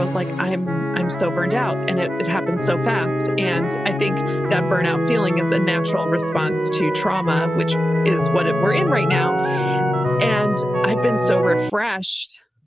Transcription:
0.00 0.46 C#3 soft
0.00 0.65 C#3 soft
0.00 0.39 E3 soft
0.00 0.42 E3 soft
0.00 1.61 G#3 soft
0.00 0.39 C#4 soft
0.00 0.40 C#4 soft
0.00 0.43 C#4 soft
0.00 0.15 E4 soft
0.00 0.43 G#4 soft
0.00 0.38 C#5 soft
0.00 0.41 C#5 soft
0.00 0.44 C#5 soft
0.16 1.14 E4 soft
0.42 0.89 C#4 soft
0.63 2.54 C#3 soft
0.63 2.60 C#3 soft
0.63 4.42 G#3 soft
0.63 1.05 C#4 medium
0.63 2.53 E4 soft
0.63 1.11 E4 soft
0.63 1.17 G#5 soft
0.90 1.37 C#4 soft
1.04 1.15 D#4 soft
1.14 1.52 E4 medium
1.14 2.09 E4 soft
1.14 1.63 G#4 soft
1.14 2.57 E5 soft
1.38 1.85 C#4 soft
1.51 1.64 F#4 soft
1.62 5.52 G#3 soft
1.62 2.11 F#4 soft
1.62 1.97 G#4 medium
1.87 2.33 C#4 soft
1.98 2.03 A4 soft
2.09 2.59 E4 soft
2.09 2.60 E4 soft
2.09 2.45 B4 medium
2.35 2.60 C#4 soft
2.46 2.52 A4 soft
2.56 3.54 C3 soft
2.56 3.55 C3 soft
2.56 3.53 D#4 soft
2.56 3.54 D#4 soft
2.56 2.92 G#4 medium
2.56 3.54 D#5 soft
2.82 3.29 D#4 soft
2.92 2.98 A4 medium
3.04 3.55 C4 soft
3.04 3.28 G#4 medium
3.28 3.55 D#4 soft
3.28 3.34 G#4 medium
3.41 3.50 D#4 soft
3.51 3.99 C#3 soft
3.51 4.49 C#3 soft
3.51 4.00 C#4 soft
3.51 3.65 E4 medium
3.51 6.34 E4 soft
3.51 4.46 G#5 soft
3.63 3.98 F#4 medium
3.78 4.23 C#4 soft
3.99 4.50 D#3 soft
3.99 4.26 C#4 soft
3.99 4.70 E4 soft
3.99 4.47 G#4 medium
4.24 4.49 C#4 soft
4.24 4.97 F#4 soft
4.45 6.36 E3 soft
4.45 6.34 E3 medium
4.45 6.30 G#3 soft
4.45 4.83 E4 medium
4.45 4.96 G#5 soft
4.71 5.17 E4 soft
4.82 4.93 F#4 medium
4.93 5.90 E4 soft
4.93 5.28 G#4 medium
4.93 5.87 G#4 soft
4.93 5.91 C#6 soft
5.18 5.64 E4 soft
5.29 5.34 A4 medium
5.39 6.57 B3 soft
5.39 5.77 B4 medium
5.65 6.10 E4 soft
5.76 5.87 C#5 medium
5.87 6.36 G#4 soft
5.87 6.33 G#4 soft
5.87 6.24 D#5 medium
5.87 6.33 B5 soft
6.11 6.36 E4 soft
6.23 6.34 C#5 medium
6.33 6.99 D#3 medium
6.33 7.29 D#3 soft
6.33 7.08 F#3 soft
6.33 7.08 F#4 soft
6.33 6.98 F#4 soft
6.33 6.68 B4 medium
6.33 6.79 B5 soft
6.58 7.03 B3 soft
6.69 6.82 C#5 medium
6.80 7.29 F#4 soft
6.80 7.01 B4 medium
6.80 7.44 B5 soft
7.02 8.22 B3 soft
7.02 7.13 B4 medium
7.14 7.19 F#4 medium
7.25 10.05 E3 soft
7.25 7.73 E3 medium
7.25 8.21 E3 soft
7.25 7.74 E4 soft
7.25 7.39 G#4 medium
7.25 8.17 G#4 soft
7.37 7.71 A4 medium
7.50 7.95 E4 soft
7.71 8.21 D#3 soft
7.71 9.13 G#4 soft
7.71 8.21 G#4 soft
7.71 7.93 B4 medium
7.71 8.21 G#5 soft
7.94 8.64 E4 soft
7.94 8.06 B4 medium
8.06 8.88 C#5 medium
8.18 9.11 C#3 medium
8.18 9.10 C#3 medium
8.18 9.11 A4 soft
8.18 8.67 E5 soft
8.42 8.87 A3 soft
8.66 9.56 E4 soft
8.66 8.90 F#5 medium
8.87 9.12 E5 medium
8.87 9.13 G#5 medium
9.11 10.07 C#3 medium
9.11 9.59 C#3 medium
9.11 10.04 F#4 soft
9.11 10.06 A#4 soft
9.11 9.47 F#5 medium
9.11 10.07 A#5 medium
9.34 9.80 F#3 soft
9.45 9.59 G#5 medium
9.57 10.06 A#2 soft
9.57 10.07 E4 soft
9.57 9.92 F#5 medium
9.81 10.27 F#3 soft
9.93 10.04 E5 medium
10.04 11.70 B2 medium
10.04 11.70 F#3 soft
10.04 10.15 F#4 medium
10.04 11.70 B4 medium
10.04 10.57 D#5 medium
10.04 10.51 B5 medium
10.28 10.74 F#3 soft
10.28 11.01 G#4 medium
10.52 11.44 F#4 soft
10.52 10.76 B5 medium
10.74 11.21 F#3 soft
10.74 10.85 C#5 medium
10.74 10.99 A5 medium
10.97 11.70 B3 soft
10.97 11.48 F#4 medium
10.97 11.32 D#5 medium
10.97 11.46 G#5 medium
11.22 11.68 F#3 soft
11.33 11.42 C#5 medium
11.43 11.70 F#4 soft
11.43 11.67 B4 medium
11.43 11.70 F#5 medium
11.47 11.70 D#4 medium

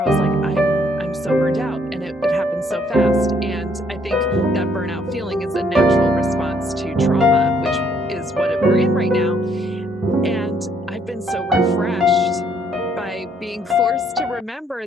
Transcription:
0.05 2.95 D#2 soft
0.05 2.95 D3 soft
0.05 1.25 D#3 soft
0.05 2.95 G3 soft
0.05 1.29 G4 medium
0.05 0.52 D#5 medium
0.57 1.25 D5 medium
1.27 2.94 D#3 soft
1.27 2.95 C4 soft
1.27 2.68 G4 soft
1.27 2.20 C5 medium
2.22 2.67 D5 medium
2.71 2.76 D#5 medium
2.93 4.37 D2 medium
2.93 4.37 C3 soft
2.93 4.37 G#3 soft
2.93 4.33 F4 soft
2.93 3.61 C5 medium
4.11 5.06 B4 medium
4.11 4.78 D#5 medium
4.32 5.75 G2 soft
4.32 5.76 F3 soft
4.39 5.78 B3 soft
4.39 5.80 D#4 medium
5.08 5.50 B4 soft
5.31 5.67 G4 soft
5.54 5.78 F4 medium
5.75 8.62 C2 medium
5.75 6.94 G2 soft
5.75 8.61 D#3 soft
5.75 8.63 F3 soft
5.75 8.64 A#3 medium
5.75 7.16 A#4 medium
5.75 6.91 D5 loud
5.80 8.64 F4 medium
6.95 8.62 G2 soft
6.95 8.63 D3 soft
6.95 8.63 G3 soft
6.95 8.64 C4 soft
7.21 8.59 A#4 medium
7.21 7.69 F5 medium
7.66 8.34 D#5 loud
8.36 8.62 D5 medium
8.61 10.06 G#2 soft
8.61 10.06 D#3 soft
8.61 10.07 F#3 soft
8.61 9.10 F#4 medium
8.61 8.73 C#5 medium
8.66 10.08 B3 medium
9.11 10.03 F#4 soft
9.11 10.03 B4 medium
10.02 11.52 G2 soft
10.06 11.54 F3 soft
10.06 11.56 B3 soft
10.13 11.58 C#4 soft
11.28 11.54 G5 medium
11.52 14.40 F#2 medium
11.52 14.40 F#3 soft
11.52 12.77 A#4 medium
11.52 11.63 F#5 medium
11.57 14.40 F3 medium
11.57 14.40 A#3 soft
12.01 12.78 F5 medium
12.73 13.67 D#5 medium
12.78 14.17 A#4 soft
13.70 14.16 F5 medium
14.17 14.23 F#5 medium

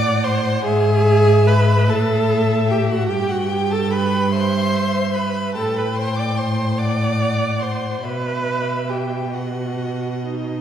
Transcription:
0.00 0.61 A2 medium
0.00 0.26 D5 loud
0.00 0.64 F#5 medium
0.00 0.25 D6 medium
0.24 0.65 C5 loud
0.24 0.63 C6 medium
0.64 1.88 G#2 medium
0.64 1.48 G#4 loud
0.64 1.85 E5 medium
0.64 1.50 G#5 loud
1.47 1.91 B4 loud
1.47 1.91 B5 medium
1.87 3.09 A2 medium
1.87 2.72 A4 loud
1.87 3.07 E5 medium
1.87 2.68 A5 medium
2.69 2.93 G4 loud
2.69 2.89 G5 medium
2.89 3.11 F#4 medium
2.89 3.08 F#5 medium
3.09 5.57 G2 medium
3.09 3.33 G4 loud
3.09 3.31 G5 medium
3.09 4.28 G5 medium
3.29 3.53 F#4 medium
3.29 3.51 F#5 medium
3.50 3.74 G4 loud
3.50 3.72 G5 medium
3.71 3.94 A4 medium
3.71 3.92 A5 medium
3.90 4.33 B4 loud
3.90 4.33 B5 medium
4.31 5.18 C5 loud
4.31 5.50 E5 medium
4.31 5.15 C6 medium
5.14 5.56 B4 medium
5.14 5.54 B5 medium
5.55 8.02 A2 medium
5.55 5.80 A4 loud
5.55 6.74 G5 medium
5.55 5.78 A5 medium
5.77 5.99 B4 medium
5.77 5.97 B5 medium
5.95 6.20 C5 medium
5.95 6.18 C6 medium
6.16 6.40 D5 medium
6.16 6.39 D6 medium
6.37 6.81 C5 medium
6.37 6.80 C6 medium
6.79 7.64 D5 medium
6.79 7.98 F#5 medium
6.79 7.61 D6 medium
7.60 8.06 C5 medium
7.60 8.00 C6 medium
8.01 10.61 B2 medium
8.01 8.91 B4 medium
8.01 9.29 E5 medium
8.01 8.91 B5 medium
8.89 9.35 G4 medium
8.89 9.36 G5 medium
9.34 10.25 F#4 medium
9.34 10.61 D#5 soft
9.34 10.26 F#5 medium
10.25 10.61 D#4 medium
10.25 10.61 D#5 soft

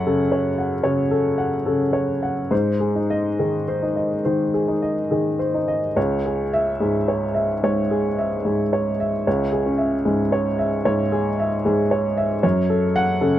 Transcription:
0.00 0.82 F#2 medium
0.00 0.07 A4 soft
0.00 0.32 C#5 soft
0.00 0.21 F#5 medium
0.07 0.69 C#3 soft
0.07 0.48 A4 soft
0.32 0.74 C#5 soft
0.58 1.01 F#5 soft
0.83 1.50 C#3 soft
0.83 1.27 C#5 soft
1.11 1.55 A4 soft
1.38 1.82 F#5 soft
1.66 2.34 C#3 soft
1.66 2.11 A4 soft
1.93 2.39 C#5 soft
2.23 2.51 F#5 soft
2.51 4.20 G#2 soft
2.51 2.98 C5 soft
2.80 3.27 G#4 soft
2.95 3.64 D#4 soft
3.10 3.56 D#5 soft
3.39 4.08 D#3 soft
3.39 3.85 G#4 soft
3.68 4.14 C5 soft
3.82 4.51 D#4 soft
3.96 4.42 D#5 soft
4.25 4.94 D#3 soft
4.25 4.71 C5 soft
4.54 4.99 G#4 soft
4.68 5.36 D#4 soft
4.82 5.28 D#5 soft
5.11 5.80 D#3 soft
5.11 5.57 G#4 soft
5.39 5.85 C5 soft
5.54 5.97 D#4 soft
5.68 5.97 D#5 soft
5.96 7.59 C#2 soft
5.96 6.42 C#5 soft
6.26 6.70 G#4 soft
6.53 6.97 E5 medium
6.80 7.47 G#2 soft
6.80 7.25 G#4 soft
7.08 7.52 C#5 soft
7.35 7.79 E5 soft
7.63 8.29 G#2 soft
7.63 8.07 C#5 soft
7.91 8.35 G#4 soft
8.19 8.62 E5 soft
8.45 9.10 G#2 soft
8.45 8.89 G#4 soft
8.73 9.16 C#5 soft
9.00 9.43 E5 soft
9.27 10.82 C#2 soft
9.27 9.69 C#5 soft
9.52 9.95 G#4 soft
9.66 10.29 C#4 soft
9.78 10.21 E5 soft
10.05 10.69 G#2 soft
10.05 10.48 G#4 soft
10.32 10.75 C#5 soft
10.59 11.01 E5 soft
10.85 11.49 G#2 soft
10.85 11.28 C#5 soft
11.12 11.54 G#4 soft
11.39 11.81 E5 soft
11.65 12.28 G#2 soft
11.65 12.07 G#4 soft
11.91 12.33 C#5 soft
12.17 12.44 E5 soft
12.43 13.39 F#2 medium
12.43 12.85 C#5 soft
12.70 13.11 A4 soft
12.96 13.37 F#5 medium
13.21 13.39 C#3 soft
13.21 13.39 A4 soft

